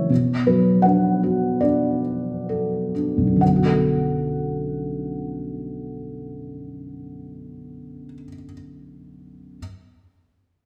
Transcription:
Already playing: F#2 C#3 E3 A#3 C#5 E5
0.10 B2
0.47 F#3 B4
0.82 D4 F#5
1.23 F#4
1.61 D4 D5
2.49 A4
2.95 D4
3.18 B1
3.27 F#2
3.36 D3
3.41 F#5
3.46 B3
3.56 F#4
3.65 A4

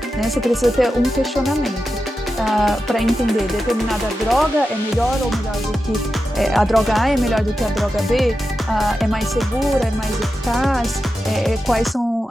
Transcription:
Already playing: D4 G4 D5 G5, riser
0.03 G4 C5, snare, closed hi-hat
0.13 G1 D4, closed hi-hat
0.23 G1 D4, open hi-hat
0.33 G1 D4, closed hi-hat
0.43 G4 C5, snare, closed hi-hat
0.54 G1 D4 A#4, closed hi-hat
0.64 G1 D4 F4, open hi-hat
0.74 G1 G#4 A#4, closed hi-hat
0.84 D4 A#4, snare, closed hi-hat
0.94 G1 D4 G4, closed hi-hat
1.05 G1 G4 C5, open hi-hat
1.15 G1 D4, closed hi-hat
1.25 D4 G4, snare, closed hi-hat
1.35 G1 F4 C5, closed hi-hat
1.45 G2 D4 G4, open hi-hat
1.56 G1 D4 G#4, closed hi-hat
1.66 G4 D5, snare, closed hi-hat
1.76 G1 G4, closed hi-hat
1.86 G1 G4, snare, open hi-hat
1.97 G1 G4 G#4, closed hi-hat
2.07 G4 D5, snare, closed hi-hat
2.17 F1 G4 A#4, closed hi-hat
2.27 F1 F4 G4, snare, open hi-hat
2.37 F1 C5, closed hi-hat
2.48 G4, snare, closed hi-hat
2.58 G1 G4, closed hi-hat
2.68 G1 D5, snare, open hi-hat
2.78 G1 G4, closed hi-hat
2.88 G4, snare, closed hi-hat
2.98 G1 A#4 D5, closed hi-hat
3.09 G1 F4 G4, snare, open hi-hat
3.19 G1 G4 G5, closed hi-hat
3.29 G4 D5, snare, closed hi-hat, noise sweep
3.39 G1 G4, snare, closed hi-hat
3.50 G1 G4, snare, open hi-hat
3.60 G1 G4, snare, closed hi-hat
3.70 G4 D5, snare, closed hi-hat
3.80 G1 G4 A#4, snare, closed hi-hat
3.90 G1 F4 G4, snare, open hi-hat
4.01 G1 G#4 C5, snare, closed hi-hat
4.11 G4 A#4, snare, closed hi-hat
4.21 G1 G4, snare, closed hi-hat
4.31 G1 G4 D5, snare, open hi-hat
4.41 G1 G4, snare, closed hi-hat
4.92 D4 G4 D5, kick, closed hi-hat, crash, impact
5.03 G1 G4, closed hi-hat
5.13 G1 G4, open hi-hat
5.23 G1 G4, closed hi-hat
5.33 G4 D5, kick, clap, closed hi-hat
5.43 F1 G4, closed hi-hat
5.54 F1 G4 G#4, open hi-hat
5.64 F1 C5 G5, closed hi-hat
5.74 G4 G#5, kick, closed hi-hat
5.84 G1 G4, closed hi-hat
5.94 G1 G4 D5, open hi-hat
6.05 G1 G4, closed hi-hat
6.15 A#4, kick, clap, closed hi-hat
6.25 G1 D5 G5, closed hi-hat
6.35 G1 G4, open hi-hat
6.45 G1 G4 G5, closed hi-hat
6.56 C5 G#5, kick, closed hi-hat
6.66 G1 D4, closed hi-hat
6.76 G1 D4 G4, open hi-hat
6.86 G1 D4 A#4, clap, closed hi-hat
6.97 G4 C5, kick, clap, closed hi-hat
7.07 G1 D4 G4, closed hi-hat
7.17 G1 D4 G4, open hi-hat
7.27 G1 G4 A#4, closed hi-hat
7.37 D4, kick, closed hi-hat
7.48 G1 D4 G#5, closed hi-hat
7.58 G1 G4 C5, open hi-hat
7.68 G1 D4, closed hi-hat
7.78 D4 G4, kick, clap, closed hi-hat
7.88 G1 G4 C5, closed hi-hat
7.99 G2 D4 G4, open hi-hat
8.09 G1 D4 G#5, closed hi-hat
8.19 G4 D5, kick, closed hi-hat
8.29 G1 G4, closed hi-hat
8.39 G1 G4, open hi-hat
8.50 G1 G4, closed hi-hat
8.60 G4 D5, kick, clap, closed hi-hat
8.70 F1 G4, closed hi-hat
8.80 F1 G4 G#4, open hi-hat
8.90 F1 C5 G5, closed hi-hat
9.01 G4 G#5, kick, closed hi-hat
9.11 G1 G4, closed hi-hat
9.21 G1 G4 D5, open hi-hat
9.31 G1 G4, closed hi-hat
9.41 G4 A#4, kick, clap, closed hi-hat
9.52 G1 D5 G5, closed hi-hat
9.62 G1 G4, open hi-hat
9.72 G1 G4 G5, closed hi-hat
9.82 D5 G#5, kick, closed hi-hat
9.92 G1 G4, closed hi-hat
10.03 G1 G4, open hi-hat
10.13 G1 G4 A#4, clap, closed hi-hat
10.23 D5, kick, clap, closed hi-hat
10.33 G1 G4, closed hi-hat
10.43 G1 G4, open hi-hat
10.54 G1 G4 C5, closed hi-hat
10.64 G4, kick, closed hi-hat
10.74 G1 G4 G#5, closed hi-hat
10.84 G1 G4 D5, open hi-hat
10.94 G1 G4, closed hi-hat
11.05 G#4, kick, clap, closed hi-hat
11.15 G2 A#4 D5, closed hi-hat
11.25 G2 G4 G#4, open hi-hat
11.35 G2 G4 G5, closed hi-hat
11.45 G4 D5, kick, closed hi-hat
11.56 G1 G4, closed hi-hat
11.66 G1 G4, open hi-hat
11.76 G1 G4, closed hi-hat
11.86 G4 D5, kick, clap, closed hi-hat

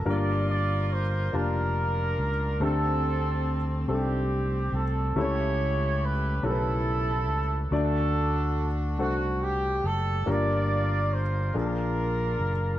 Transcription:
0.05 G1 G2 A#3 D4 F4 G4 A#4 D5
0.50 D5
0.92 C5
1.33 F1 A#3 D4 F4 G4 A#4 A5
2.18 C#2
2.60 D2 D3 A3 C4 D4 G4 A4
2.65 C4
3.88 C2 A3 C4 D4 G4 A4
4.72 C2 A4
5.16 C#2 C#3 A3 C4 E4 G4 A4 C#5
5.22 C#4
6.03 B4
6.43 B1 A3 C#4 E4 G4 A4 A#4
6.51 B4
7.28 C#2
7.71 D2 D3 A3 D4 F#4 A4 D5
8.98 C2 A3 D4 F#4 A4 C5 F#5
9.43 G4
9.84 F#1 A4
10.26 G1 G2 A#3 D4 F4 G4 A#4 D5
10.30 F4
11.13 C5
11.54 A#1 A#2 A#3 D4 F4 G#4 A#4
12.39 F#1

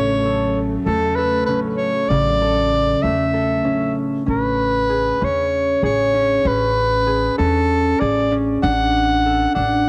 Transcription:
Already playing: A1 C#3 F#3 A3 C#4 A4 C#5
0.25 A4
0.85 E2 A3 A4
1.15 A4 B4
1.46 A1 C#4 B4
1.77 C#5
2.09 A1 C#3 D5
2.42 A4
3.02 E2 A3 E5
3.34 A4
3.65 A1 C#4
4.26 A1 C#4 B4
4.89 G#4
5.21 E2 C#4 C#5
5.83 A1 G#4 C#5
6.14 C#4
6.45 A1 C#4 B4
7.07 G#4
7.38 E2 C#4 A4
8.00 A1 G#4 D5
8.32 C#4
8.62 A1 D4 F#5
9.26 A4
9.55 A1 D4 F#5

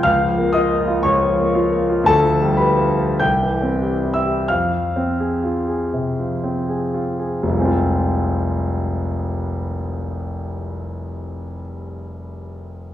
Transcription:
0.03 C#2 F5 F6
0.21 F3
0.38 A#3
0.53 F4 D#5 D#6
0.73 A#3
0.88 F4
1.03 C#2 C#5 C#6
1.22 F3
1.39 A#3
1.55 F4
1.72 A#3
1.89 F4
2.04 D2 A4 A5
2.23 F3
2.42 G3
2.57 G4 B4 B5
2.78 F4
2.99 G4
3.19 C2 G5 G6
3.42 E3
3.62 C4
3.82 G4
4.04 E4
4.14 E5 E6
4.26 G4
4.48 F2 F5 F6
4.96 C4
5.20 G#4
5.44 F4
5.68 G#4
5.94 C3
6.19 F3
6.44 C4
6.69 G#4
6.94 F4
7.19 G#4
7.43 F1
7.47 C2
7.52 F3
7.57 G#3
7.61 C4
7.65 F4

